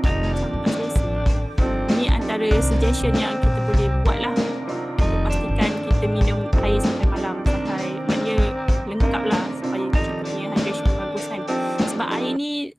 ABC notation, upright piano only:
X:1
M:4/4
L:1/8
Q:"Swing 16ths" 1/4=97
K:Fmix
V:1 name="Upright piano"
[E,F,CGAd]3 z2 [F,CDEGA]2 [F,CDEGA] | [C,E,CDB]3 z2 [C,CDEB]2 [C,CDEF] | [E,F,CGAd]3 z2 [F,CDEGA]2 [F,CDEGA] | [C,E,CDB]3 z2 [C,CDEB]2 [C,CDEF] |
[E,F,CGAd]3 z2 [F,CDEGA]2 [F,CDEGA] |]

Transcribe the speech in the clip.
tak macam tak selesa. Ini ah, antara suggestion yang kita boleh buat lah uh, untuk pastikan kita minum air sampai malam sampai maknanya lengkap lah supaya kita punya hydration bagus kan. Sebab air ni